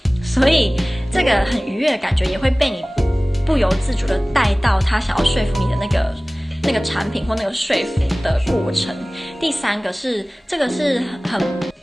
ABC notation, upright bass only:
X:1
M:4/4
L:1/16
Q:"Swing 16ths" 1/4=82
K:Bbm
V:1 name="Upright bass" clef=bass
B,,,6- B,,, A,,, z3 F,,,2 z3 | G,,,6- G,,, G,,, z3 F,,, =E,,,2 =B,,, z | E,,6- E,, D,, z3 B,,,2 z A,,,2 | z16 |]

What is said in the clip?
所以这个很愉悦的感觉也会被你不由自主的带到他想要说服你的那个那个产品或那个说服的过程。第三个是这个是很